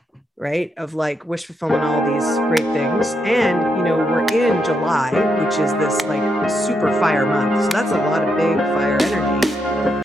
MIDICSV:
0, 0, Header, 1, 5, 480
1, 0, Start_track
1, 0, Key_signature, -4, "major"
1, 0, Tempo, 428571
1, 1917, Time_signature, 4, 2, 24, 8
1, 11229, End_track
2, 0, Start_track
2, 0, Title_t, "Grand piano"
2, 0, Program_c, 0, 0
2, 1895, Note_on_c, 0, 58, 81
2, 1909, Note_on_c, 0, 79, 74
2, 1925, Note_on_c, 0, 68, 71
2, 1940, Note_on_c, 0, 72, 93
2, 2100, Control_c, 0, 64, 127
2, 3320, Note_off_c, 0, 58, 0
2, 3327, Note_off_c, 0, 79, 0
2, 3335, Note_off_c, 0, 68, 0
2, 3342, Note_off_c, 0, 72, 0
2, 3346, Note_on_c, 0, 58, 74
2, 3354, Note_on_c, 0, 67, 73
2, 3360, Note_on_c, 0, 68, 69
2, 3369, Note_on_c, 0, 72, 87
2, 3797, Note_off_c, 0, 58, 0
2, 3809, Note_off_c, 0, 67, 0
2, 3812, Note_off_c, 0, 68, 0
2, 3814, Note_on_c, 0, 58, 74
2, 3817, Note_off_c, 0, 72, 0
2, 3829, Note_on_c, 0, 79, 67
2, 3844, Note_on_c, 0, 68, 71
2, 3859, Note_on_c, 0, 72, 84
2, 4999, Note_off_c, 0, 58, 0
2, 5007, Note_off_c, 0, 79, 0
2, 5014, Note_off_c, 0, 68, 0
2, 5022, Note_off_c, 0, 72, 0
2, 5025, Note_on_c, 0, 58, 75
2, 5033, Note_on_c, 0, 67, 75
2, 5040, Note_on_c, 0, 68, 74
2, 5047, Note_on_c, 0, 72, 84
2, 5498, Note_off_c, 0, 58, 0
2, 5502, Note_off_c, 0, 67, 0
2, 5505, Note_off_c, 0, 68, 0
2, 5509, Note_off_c, 0, 72, 0
2, 5533, Control_c, 0, 64, 0
2, 5733, Note_on_c, 0, 56, 78
2, 5738, Control_c, 0, 64, 127
2, 5748, Note_on_c, 0, 65, 77
2, 5763, Note_on_c, 0, 67, 73
2, 5778, Note_on_c, 0, 75, 94
2, 7159, Note_off_c, 0, 56, 0
2, 7166, Note_off_c, 0, 65, 0
2, 7174, Note_off_c, 0, 67, 0
2, 7181, Note_off_c, 0, 75, 0
2, 7184, Note_on_c, 0, 56, 81
2, 7192, Note_on_c, 0, 65, 74
2, 7199, Note_on_c, 0, 67, 73
2, 7207, Note_on_c, 0, 75, 91
2, 7636, Note_off_c, 0, 56, 0
2, 7648, Note_off_c, 0, 65, 0
2, 7652, Note_off_c, 0, 67, 0
2, 7653, Note_on_c, 0, 56, 74
2, 7656, Note_off_c, 0, 75, 0
2, 7668, Note_on_c, 0, 65, 71
2, 7683, Note_on_c, 0, 67, 71
2, 7698, Note_on_c, 0, 75, 84
2, 8837, Note_off_c, 0, 56, 0
2, 8846, Note_off_c, 0, 65, 0
2, 8854, Note_off_c, 0, 67, 0
2, 8854, Note_on_c, 0, 56, 78
2, 8861, Note_off_c, 0, 75, 0
2, 8868, Note_on_c, 0, 65, 69
2, 8883, Note_on_c, 0, 67, 71
2, 8898, Note_on_c, 0, 75, 86
2, 9557, Note_off_c, 0, 56, 0
2, 9566, Note_off_c, 0, 65, 0
2, 9574, Note_off_c, 0, 67, 0
2, 9574, Note_on_c, 0, 56, 84
2, 9581, Note_off_c, 0, 75, 0
2, 9588, Note_on_c, 0, 61, 74
2, 9603, Note_on_c, 0, 65, 76
2, 9610, Control_c, 0, 64, 0
2, 9619, Note_on_c, 0, 72, 92
2, 9835, Control_c, 0, 64, 127
2, 10999, Note_off_c, 0, 56, 0
2, 11006, Note_off_c, 0, 61, 0
2, 11014, Note_off_c, 0, 65, 0
2, 11021, Note_off_c, 0, 72, 0
2, 11024, Note_on_c, 0, 56, 85
2, 11032, Note_on_c, 0, 61, 75
2, 11039, Note_on_c, 0, 65, 79
2, 11047, Note_on_c, 0, 72, 91
2, 11229, Note_off_c, 0, 56, 0
2, 11229, Note_off_c, 0, 61, 0
2, 11229, Note_off_c, 0, 65, 0
2, 11229, Note_off_c, 0, 72, 0
2, 11229, End_track
3, 0, Start_track
3, 0, Title_t, "Supersaw synth"
3, 0, Program_c, 1, 81
3, 1917, Note_on_c, 1, 68, 74
3, 1918, Note_on_c, 1, 58, 81
3, 1918, Note_on_c, 1, 63, 78
3, 1918, Note_on_c, 1, 72, 76
3, 1918, Note_on_c, 1, 79, 89
3, 2131, Note_off_c, 1, 58, 0
3, 2131, Note_off_c, 1, 63, 0
3, 2131, Note_off_c, 1, 68, 0
3, 2131, Note_off_c, 1, 72, 0
3, 2131, Note_off_c, 1, 79, 0
3, 2157, Note_on_c, 1, 58, 82
3, 2157, Note_on_c, 1, 79, 92
3, 2158, Note_on_c, 1, 63, 75
3, 2158, Note_on_c, 1, 68, 77
3, 2158, Note_on_c, 1, 72, 78
3, 2496, Note_off_c, 1, 58, 0
3, 2496, Note_off_c, 1, 72, 0
3, 2496, Note_off_c, 1, 79, 0
3, 2497, Note_off_c, 1, 63, 0
3, 2497, Note_off_c, 1, 68, 0
3, 2528, Note_on_c, 1, 58, 69
3, 2528, Note_on_c, 1, 72, 62
3, 2528, Note_on_c, 1, 77, 75
3, 2529, Note_on_c, 1, 63, 62
3, 2529, Note_on_c, 1, 68, 64
3, 2611, Note_off_c, 1, 58, 0
3, 2611, Note_off_c, 1, 63, 0
3, 2611, Note_off_c, 1, 68, 0
3, 2611, Note_off_c, 1, 72, 0
3, 2611, Note_off_c, 1, 77, 0
3, 2637, Note_on_c, 1, 58, 89
3, 2637, Note_on_c, 1, 63, 79
3, 2637, Note_on_c, 1, 72, 82
3, 2638, Note_on_c, 1, 68, 76
3, 2638, Note_on_c, 1, 79, 96
3, 3091, Note_off_c, 1, 58, 0
3, 3091, Note_off_c, 1, 63, 0
3, 3091, Note_off_c, 1, 68, 0
3, 3091, Note_off_c, 1, 72, 0
3, 3091, Note_off_c, 1, 79, 0
3, 3117, Note_on_c, 1, 63, 81
3, 3118, Note_on_c, 1, 58, 92
3, 3118, Note_on_c, 1, 68, 86
3, 3118, Note_on_c, 1, 72, 86
3, 3118, Note_on_c, 1, 79, 100
3, 3216, Note_off_c, 1, 63, 0
3, 3216, Note_off_c, 1, 79, 0
3, 3217, Note_off_c, 1, 58, 0
3, 3217, Note_off_c, 1, 68, 0
3, 3217, Note_off_c, 1, 72, 0
3, 3249, Note_on_c, 1, 58, 80
3, 3249, Note_on_c, 1, 63, 76
3, 3249, Note_on_c, 1, 68, 75
3, 3249, Note_on_c, 1, 72, 76
3, 3249, Note_on_c, 1, 79, 88
3, 3396, Note_off_c, 1, 58, 0
3, 3396, Note_off_c, 1, 68, 0
3, 3396, Note_off_c, 1, 72, 0
3, 3397, Note_off_c, 1, 63, 0
3, 3397, Note_off_c, 1, 79, 0
3, 3838, Note_on_c, 1, 63, 73
3, 3838, Note_on_c, 1, 79, 92
3, 3839, Note_on_c, 1, 58, 79
3, 3839, Note_on_c, 1, 68, 75
3, 3839, Note_on_c, 1, 72, 73
3, 4051, Note_off_c, 1, 63, 0
3, 4051, Note_off_c, 1, 68, 0
3, 4051, Note_off_c, 1, 79, 0
3, 4052, Note_off_c, 1, 58, 0
3, 4052, Note_off_c, 1, 72, 0
3, 4077, Note_on_c, 1, 63, 77
3, 4077, Note_on_c, 1, 72, 78
3, 4077, Note_on_c, 1, 79, 94
3, 4078, Note_on_c, 1, 58, 83
3, 4078, Note_on_c, 1, 68, 77
3, 4416, Note_off_c, 1, 63, 0
3, 4416, Note_off_c, 1, 72, 0
3, 4416, Note_off_c, 1, 79, 0
3, 4417, Note_off_c, 1, 58, 0
3, 4417, Note_off_c, 1, 68, 0
3, 4448, Note_on_c, 1, 58, 68
3, 4448, Note_on_c, 1, 63, 61
3, 4448, Note_on_c, 1, 68, 66
3, 4449, Note_on_c, 1, 72, 65
3, 4449, Note_on_c, 1, 77, 76
3, 4531, Note_off_c, 1, 58, 0
3, 4531, Note_off_c, 1, 63, 0
3, 4531, Note_off_c, 1, 68, 0
3, 4531, Note_off_c, 1, 72, 0
3, 4531, Note_off_c, 1, 77, 0
3, 4558, Note_on_c, 1, 63, 81
3, 4558, Note_on_c, 1, 68, 79
3, 4558, Note_on_c, 1, 72, 77
3, 4558, Note_on_c, 1, 79, 96
3, 4559, Note_on_c, 1, 58, 86
3, 5011, Note_off_c, 1, 58, 0
3, 5011, Note_off_c, 1, 63, 0
3, 5011, Note_off_c, 1, 68, 0
3, 5011, Note_off_c, 1, 72, 0
3, 5011, Note_off_c, 1, 79, 0
3, 5037, Note_on_c, 1, 58, 91
3, 5037, Note_on_c, 1, 63, 89
3, 5037, Note_on_c, 1, 68, 82
3, 5037, Note_on_c, 1, 72, 84
3, 5037, Note_on_c, 1, 79, 98
3, 5136, Note_off_c, 1, 58, 0
3, 5136, Note_off_c, 1, 63, 0
3, 5136, Note_off_c, 1, 68, 0
3, 5136, Note_off_c, 1, 72, 0
3, 5136, Note_off_c, 1, 79, 0
3, 5168, Note_on_c, 1, 58, 86
3, 5169, Note_on_c, 1, 63, 77
3, 5169, Note_on_c, 1, 68, 77
3, 5169, Note_on_c, 1, 72, 74
3, 5169, Note_on_c, 1, 79, 92
3, 5316, Note_off_c, 1, 58, 0
3, 5316, Note_off_c, 1, 63, 0
3, 5316, Note_off_c, 1, 68, 0
3, 5316, Note_off_c, 1, 72, 0
3, 5316, Note_off_c, 1, 79, 0
3, 5757, Note_on_c, 1, 56, 81
3, 5757, Note_on_c, 1, 63, 72
3, 5757, Note_on_c, 1, 72, 80
3, 5758, Note_on_c, 1, 67, 80
3, 5758, Note_on_c, 1, 77, 94
3, 5971, Note_off_c, 1, 56, 0
3, 5971, Note_off_c, 1, 63, 0
3, 5971, Note_off_c, 1, 67, 0
3, 5971, Note_off_c, 1, 72, 0
3, 5971, Note_off_c, 1, 77, 0
3, 5996, Note_on_c, 1, 56, 83
3, 5996, Note_on_c, 1, 63, 80
3, 5996, Note_on_c, 1, 67, 77
3, 5996, Note_on_c, 1, 72, 80
3, 5996, Note_on_c, 1, 77, 94
3, 6336, Note_off_c, 1, 56, 0
3, 6336, Note_off_c, 1, 63, 0
3, 6336, Note_off_c, 1, 67, 0
3, 6336, Note_off_c, 1, 72, 0
3, 6336, Note_off_c, 1, 77, 0
3, 6367, Note_on_c, 1, 56, 65
3, 6367, Note_on_c, 1, 63, 60
3, 6367, Note_on_c, 1, 67, 61
3, 6367, Note_on_c, 1, 72, 59
3, 6367, Note_on_c, 1, 75, 76
3, 6450, Note_off_c, 1, 56, 0
3, 6450, Note_off_c, 1, 67, 0
3, 6450, Note_off_c, 1, 72, 0
3, 6451, Note_off_c, 1, 63, 0
3, 6451, Note_off_c, 1, 75, 0
3, 6476, Note_on_c, 1, 67, 77
3, 6476, Note_on_c, 1, 72, 81
3, 6477, Note_on_c, 1, 56, 88
3, 6477, Note_on_c, 1, 63, 77
3, 6477, Note_on_c, 1, 77, 93
3, 6930, Note_off_c, 1, 67, 0
3, 6930, Note_off_c, 1, 72, 0
3, 6931, Note_off_c, 1, 56, 0
3, 6931, Note_off_c, 1, 63, 0
3, 6931, Note_off_c, 1, 77, 0
3, 6956, Note_on_c, 1, 56, 96
3, 6956, Note_on_c, 1, 67, 81
3, 6956, Note_on_c, 1, 77, 96
3, 6957, Note_on_c, 1, 63, 83
3, 6957, Note_on_c, 1, 72, 86
3, 7056, Note_off_c, 1, 56, 0
3, 7056, Note_off_c, 1, 63, 0
3, 7056, Note_off_c, 1, 67, 0
3, 7056, Note_off_c, 1, 72, 0
3, 7056, Note_off_c, 1, 77, 0
3, 7086, Note_on_c, 1, 56, 84
3, 7086, Note_on_c, 1, 77, 93
3, 7087, Note_on_c, 1, 63, 75
3, 7087, Note_on_c, 1, 67, 79
3, 7087, Note_on_c, 1, 72, 78
3, 7235, Note_off_c, 1, 56, 0
3, 7235, Note_off_c, 1, 63, 0
3, 7235, Note_off_c, 1, 67, 0
3, 7235, Note_off_c, 1, 72, 0
3, 7235, Note_off_c, 1, 77, 0
3, 7676, Note_on_c, 1, 77, 90
3, 7677, Note_on_c, 1, 56, 79
3, 7677, Note_on_c, 1, 63, 75
3, 7677, Note_on_c, 1, 67, 73
3, 7677, Note_on_c, 1, 72, 78
3, 7890, Note_off_c, 1, 77, 0
3, 7891, Note_off_c, 1, 56, 0
3, 7891, Note_off_c, 1, 63, 0
3, 7891, Note_off_c, 1, 67, 0
3, 7891, Note_off_c, 1, 72, 0
3, 7916, Note_on_c, 1, 77, 98
3, 7917, Note_on_c, 1, 56, 89
3, 7917, Note_on_c, 1, 63, 76
3, 7917, Note_on_c, 1, 67, 81
3, 7917, Note_on_c, 1, 72, 80
3, 8256, Note_off_c, 1, 56, 0
3, 8256, Note_off_c, 1, 63, 0
3, 8256, Note_off_c, 1, 67, 0
3, 8256, Note_off_c, 1, 72, 0
3, 8256, Note_off_c, 1, 77, 0
3, 8287, Note_on_c, 1, 63, 62
3, 8287, Note_on_c, 1, 67, 63
3, 8288, Note_on_c, 1, 56, 70
3, 8288, Note_on_c, 1, 72, 63
3, 8288, Note_on_c, 1, 75, 74
3, 8371, Note_off_c, 1, 56, 0
3, 8371, Note_off_c, 1, 63, 0
3, 8371, Note_off_c, 1, 67, 0
3, 8371, Note_off_c, 1, 72, 0
3, 8371, Note_off_c, 1, 75, 0
3, 8396, Note_on_c, 1, 56, 89
3, 8396, Note_on_c, 1, 67, 83
3, 8396, Note_on_c, 1, 72, 79
3, 8397, Note_on_c, 1, 63, 77
3, 8397, Note_on_c, 1, 77, 94
3, 8850, Note_off_c, 1, 56, 0
3, 8850, Note_off_c, 1, 67, 0
3, 8850, Note_off_c, 1, 72, 0
3, 8850, Note_off_c, 1, 77, 0
3, 8851, Note_off_c, 1, 63, 0
3, 8876, Note_on_c, 1, 67, 64
3, 8876, Note_on_c, 1, 72, 61
3, 8876, Note_on_c, 1, 77, 76
3, 8877, Note_on_c, 1, 56, 71
3, 8877, Note_on_c, 1, 63, 63
3, 9216, Note_off_c, 1, 56, 0
3, 9216, Note_off_c, 1, 63, 0
3, 9216, Note_off_c, 1, 67, 0
3, 9216, Note_off_c, 1, 72, 0
3, 9216, Note_off_c, 1, 77, 0
3, 9247, Note_on_c, 1, 56, 75
3, 9247, Note_on_c, 1, 63, 72
3, 9247, Note_on_c, 1, 72, 69
3, 9248, Note_on_c, 1, 67, 67
3, 9248, Note_on_c, 1, 75, 83
3, 9571, Note_off_c, 1, 56, 0
3, 9571, Note_off_c, 1, 63, 0
3, 9571, Note_off_c, 1, 67, 0
3, 9571, Note_off_c, 1, 72, 0
3, 9571, Note_off_c, 1, 75, 0
3, 9597, Note_on_c, 1, 56, 82
3, 9597, Note_on_c, 1, 61, 78
3, 9597, Note_on_c, 1, 65, 76
3, 9597, Note_on_c, 1, 72, 74
3, 9597, Note_on_c, 1, 77, 86
3, 9810, Note_off_c, 1, 72, 0
3, 9811, Note_off_c, 1, 56, 0
3, 9811, Note_off_c, 1, 61, 0
3, 9811, Note_off_c, 1, 65, 0
3, 9811, Note_off_c, 1, 77, 0
3, 9837, Note_on_c, 1, 56, 84
3, 9837, Note_on_c, 1, 61, 82
3, 9837, Note_on_c, 1, 65, 80
3, 9837, Note_on_c, 1, 72, 77
3, 9837, Note_on_c, 1, 77, 94
3, 10176, Note_off_c, 1, 56, 0
3, 10176, Note_off_c, 1, 61, 0
3, 10176, Note_off_c, 1, 65, 0
3, 10176, Note_off_c, 1, 72, 0
3, 10176, Note_off_c, 1, 77, 0
3, 10207, Note_on_c, 1, 56, 69
3, 10207, Note_on_c, 1, 65, 66
3, 10207, Note_on_c, 1, 75, 77
3, 10208, Note_on_c, 1, 61, 63
3, 10208, Note_on_c, 1, 72, 63
3, 10291, Note_off_c, 1, 56, 0
3, 10291, Note_off_c, 1, 61, 0
3, 10291, Note_off_c, 1, 65, 0
3, 10291, Note_off_c, 1, 72, 0
3, 10291, Note_off_c, 1, 75, 0
3, 10318, Note_on_c, 1, 56, 87
3, 10318, Note_on_c, 1, 61, 78
3, 10318, Note_on_c, 1, 65, 83
3, 10318, Note_on_c, 1, 72, 79
3, 10318, Note_on_c, 1, 77, 97
3, 10771, Note_off_c, 1, 56, 0
3, 10771, Note_off_c, 1, 61, 0
3, 10771, Note_off_c, 1, 65, 0
3, 10771, Note_off_c, 1, 72, 0
3, 10771, Note_off_c, 1, 77, 0
3, 10796, Note_on_c, 1, 61, 83
3, 10796, Note_on_c, 1, 77, 99
3, 10797, Note_on_c, 1, 56, 96
3, 10797, Note_on_c, 1, 65, 83
3, 10797, Note_on_c, 1, 72, 89
3, 10896, Note_off_c, 1, 56, 0
3, 10896, Note_off_c, 1, 61, 0
3, 10896, Note_off_c, 1, 65, 0
3, 10896, Note_off_c, 1, 72, 0
3, 10896, Note_off_c, 1, 77, 0
3, 10926, Note_on_c, 1, 65, 74
3, 10926, Note_on_c, 1, 77, 91
3, 10927, Note_on_c, 1, 56, 82
3, 10927, Note_on_c, 1, 61, 80
3, 10927, Note_on_c, 1, 72, 76
3, 11075, Note_off_c, 1, 56, 0
3, 11075, Note_off_c, 1, 61, 0
3, 11075, Note_off_c, 1, 65, 0
3, 11075, Note_off_c, 1, 72, 0
3, 11075, Note_off_c, 1, 77, 0
3, 11229, End_track
4, 0, Start_track
4, 0, Title_t, "Analog synth pad"
4, 0, Program_c, 2, 89
4, 9597, Note_on_c, 2, 37, 76
4, 9597, Note_on_c, 2, 49, 71
4, 9597, Note_on_c, 2, 65, 70
4, 9597, Note_on_c, 2, 72, 81
4, 11229, Note_off_c, 2, 37, 0
4, 11229, Note_off_c, 2, 49, 0
4, 11229, Note_off_c, 2, 65, 0
4, 11229, Note_off_c, 2, 72, 0
4, 11229, End_track
5, 0, Start_track
5, 0, Title_t, "Drums"
5, 2878, Note_on_c, 9, 26, 88
5, 2990, Note_off_c, 9, 26, 0
5, 4797, Note_on_c, 9, 26, 88
5, 4909, Note_off_c, 9, 26, 0
5, 6717, Note_on_c, 9, 26, 86
5, 6829, Note_off_c, 9, 26, 0
5, 8637, Note_on_c, 9, 26, 84
5, 8749, Note_off_c, 9, 26, 0
5, 10077, Note_on_c, 9, 38, 56
5, 10189, Note_off_c, 9, 38, 0
5, 10556, Note_on_c, 9, 26, 87
5, 10556, Note_on_c, 9, 38, 104
5, 10668, Note_off_c, 9, 26, 0
5, 10668, Note_off_c, 9, 38, 0
5, 11229, End_track
0, 0, End_of_file